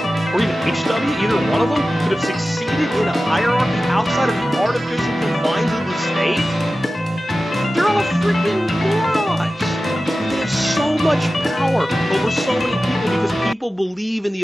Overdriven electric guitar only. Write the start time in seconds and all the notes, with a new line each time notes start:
0.39 E3 A3 C4 E4
0.84 E3 A3 C4 E4
1.30 E3 A3 C4 E4
1.76 D3 F3 B3 F4
2.68 D3 F3 B3 F4
3.13 D3 F3 B3 F4
3.59 D3 F3 B3 F4
4.06 E3 G3 B3 E4
4.98 E3 G3 B3 E4
5.45 E3 G3 B3 E4
5.90 E3 G3 B3 E4
6.36 D3 A3 D4 F4
7.29 D3 A3 D4 F4
7.76 D3 A3 D4 F4
8.22 D3 A3 D4 F4
8.68 E3 A3 C4 E4
9.61 E3 A3 C4 E4
10.07 E3 A3 C4 E4
10.53 E3 A3 C4 E4
10.98 D3 F3 B3 F4
11.90 D3 F3 B3 F4
12.37 D3 F3 B3 F4
12.83 D3 F3 B3 F4
13.30 E3 G3 B3 E4